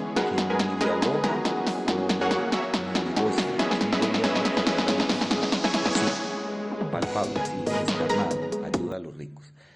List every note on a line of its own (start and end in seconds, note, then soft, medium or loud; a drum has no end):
0.00 0.15 E3 medium
0.00 0.19 E3 medium
0.00 0.16 G#3 medium
0.00 0.17 B3 medium
0.00 0.15 C#4 medium
0.00 0.19 C#4 medium
0.00 0.19 G#4 loud
0.00 1.63 G#4 medium
0.14 1.20 D#3 medium
0.14 1.21 F#3 medium
0.14 3.56 F#3 medium
0.14 1.21 G#3 medium
0.14 0.28 G#3 medium
0.14 1.65 B3 medium
0.14 1.22 B3 medium
0.14 0.28 G#4 medium
0.14 0.28 A#4 medium
0.14 0.28 B4 medium
0.14 0.28 F#5 medium
0.14 snare medium
0.14 closed hi-hat medium
0.14 riser medium
0.18 1.22 F#4 loud
0.38 snare medium
0.38 closed hi-hat medium
0.50 0.59 G#3 medium
0.50 0.59 G#4 medium
0.50 0.59 A#4 medium
0.50 0.59 B4 medium
0.50 0.59 G#5 medium
0.59 snare medium
0.59 closed hi-hat medium
0.81 1.21 G#3 medium
0.81 1.21 G#4 medium
0.81 1.21 A#4 medium
0.81 1.21 B4 medium
0.81 1.21 D#5 loud
0.81 snare medium
0.81 closed hi-hat medium
1.02 snare medium
1.02 closed hi-hat medium
1.22 1.42 D#3 medium
1.22 1.43 F#3 medium
1.22 1.43 G#3 medium
1.22 1.35 G#3 medium
1.22 1.43 B3 medium
1.22 1.43 F#4 medium
1.22 1.35 G#4 medium
1.22 1.35 A#4 medium
1.22 1.35 B4 medium
1.22 1.35 A#5 loud
1.22 snare medium
1.22 closed hi-hat medium
1.44 1.85 E3 medium
1.44 1.85 F#3 medium
1.44 1.86 A#3 medium
1.44 1.86 C#4 medium
1.44 1.86 F#4 loud
1.44 snare medium
1.44 closed hi-hat medium
1.67 3.58 A#2 medium
1.67 3.58 E4 medium
1.67 3.58 A#4 medium
1.67 snare medium
1.67 open hi-hat medium
1.86 2.92 E3 medium
1.86 2.92 F#3 medium
1.86 2.93 A#3 medium
1.86 2.93 C#4 medium
1.86 2.94 F#4 loud
1.86 snare medium
1.86 closed hi-hat medium
2.09 snare medium
2.09 closed hi-hat medium
2.21 2.50 A#3 medium
2.21 2.50 F#4 medium
2.21 2.50 G#4 medium
2.21 2.50 C#5 medium
2.21 2.50 F#5 loud
2.31 snare medium
2.31 closed hi-hat medium
2.52 2.64 A#3 medium
2.52 2.64 F#4 medium
2.52 2.64 G#4 medium
2.52 2.64 C#5 medium
2.52 2.64 E5 loud
2.52 snare medium
2.52 closed hi-hat medium
2.74 snare medium
2.74 closed hi-hat medium
2.94 3.14 E3 medium
2.94 3.14 F#3 medium
2.94 3.14 A#3 medium
2.94 3.15 C#4 medium
2.94 3.15 F#4 medium
2.94 snare medium
2.94 closed hi-hat medium
3.15 3.56 E3 medium
3.15 3.57 F#3 medium
3.15 3.57 A#3 medium
3.15 3.57 C#4 medium
3.15 3.58 F#4 loud
3.15 snare medium
3.15 closed hi-hat medium
3.38 snare medium
3.38 open hi-hat medium
3.57 4.63 E3 loud
3.57 6.14 E3 medium
3.57 4.64 G#3 medium
3.57 4.64 B3 medium
3.57 3.71 C#4 medium
3.57 6.14 C#4 medium
3.57 4.65 C#4 medium
3.57 3.71 G#4 medium
3.57 3.71 B4 medium
3.57 5.29 B4 medium
3.57 3.71 D#5 medium
3.57 3.71 E5 medium
3.57 snare medium
3.57 closed hi-hat medium
3.62 4.65 G#4 loud
3.71 snare medium
3.81 snare medium
3.81 closed hi-hat medium
3.93 4.02 C#4 medium
3.93 4.02 G#4 medium
3.93 4.02 B4 medium
3.93 4.02 D#5 medium
3.93 4.02 E5 medium
3.93 snare medium
4.02 snare loud
4.02 closed hi-hat medium
4.14 snare medium
4.24 4.64 C#4 loud
4.24 4.64 G#4 medium
4.24 4.64 B4 medium
4.24 4.64 D#5 medium
4.24 4.64 E5 loud
4.24 snare medium
4.24 closed hi-hat medium
4.35 snare medium
4.45 snare medium
4.45 closed hi-hat medium
4.57 snare medium
4.66 4.85 E3 medium
4.66 4.86 G#3 medium
4.66 4.86 B3 medium
4.66 4.78 C#4 medium
4.66 4.86 C#4 medium
4.66 4.78 G#4 medium
4.66 4.86 G#4 medium
4.66 4.78 B4 medium
4.66 4.78 D#5 medium
4.66 4.78 E5 loud
4.66 snare loud
4.66 closed hi-hat medium
4.78 snare medium
4.87 5.27 E3 medium
4.87 5.28 G#3 medium
4.87 5.29 B3 medium
4.87 5.29 C#4 medium
4.87 5.29 G#4 loud
4.87 snare loud
4.87 closed hi-hat medium
5.00 snare medium
5.09 snare loud
5.09 open hi-hat medium
5.21 snare medium
5.29 6.16 E3 loud
5.29 6.16 G#3 medium
5.29 6.17 B3 medium
5.29 6.17 C#4 medium
5.29 snare loud
5.29 closed hi-hat medium
5.33 6.18 G#4 loud
5.43 snare medium
5.52 snare loud
5.52 closed hi-hat medium
5.64 5.93 E3 medium
5.64 5.93 E4 medium
5.64 5.93 G#4 medium
5.64 5.93 C#5 medium
5.64 5.93 G#5 loud
5.64 snare medium
5.74 snare loud
5.74 closed hi-hat medium
5.86 snare medium
5.95 6.07 E3 medium
5.95 6.07 E4 medium
5.95 6.07 G#4 medium
5.95 6.07 C#5 medium
5.95 6.07 F#5 loud
5.95 snare loud
5.95 closed hi-hat medium
6.07 snare medium
6.17 swell medium
6.71 high tom medium
6.81 mid tom medium
6.93 mid tom medium
7.02 7.65 G#1 loud
7.02 8.51 F#3 medium
7.02 7.14 G#3 medium
7.02 8.51 B3 medium
7.02 7.29 B3 medium
7.02 8.51 G#4 medium
7.02 7.14 G#4 medium
7.02 7.14 A#4 medium
7.02 7.14 B4 medium
7.02 7.29 B4 loud
7.02 7.14 F#5 medium
7.02 7.14 F#5 loud
7.02 kick loud
7.02 closed hi-hat medium
7.02 crash loud
7.02 impact medium
7.24 closed hi-hat medium
7.36 7.45 G#3 medium
7.36 7.61 B3 medium
7.36 7.45 G#4 medium
7.36 7.45 A#4 medium
7.36 7.45 B4 medium
7.36 7.61 B4 medium
7.36 7.45 G#5 medium
7.36 kick medium
7.45 closed hi-hat medium
7.66 8.51 G#1 loud
7.66 8.07 G#3 loud
7.66 7.93 A#3 medium
7.66 8.07 G#4 medium
7.66 7.93 A#4 medium
7.66 8.07 A#4 medium
7.66 8.07 B4 medium
7.66 8.07 D#5 loud
7.66 open hi-hat medium
7.88 snare loud
7.88 closed hi-hat medium
8.00 8.25 B3 medium
8.00 8.26 B4 medium
8.09 8.21 G#3 medium
8.09 8.21 G#4 medium
8.09 8.21 A#4 medium
8.09 8.21 B4 medium
8.09 8.21 A#5 loud
8.09 closed hi-hat medium
8.31 8.49 B3 medium
8.31 8.49 B4 medium
8.31 closed hi-hat medium
8.52 8.92 E3 medium
8.52 8.70 G#3 medium
8.52 8.92 A#3 medium
8.52 8.92 F#4 medium
8.52 8.70 G#4 medium
8.52 closed hi-hat medium
8.74 8.92 A#1 loud
8.74 8.92 F#3 medium
8.74 8.92 F#4 medium
8.74 kick loud
8.74 closed hi-hat medium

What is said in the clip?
que ni dialoga ni, ni negocia. Es un gobierno que verdaderamente es así, palpable, así, descarnado, ayuda a los ricos.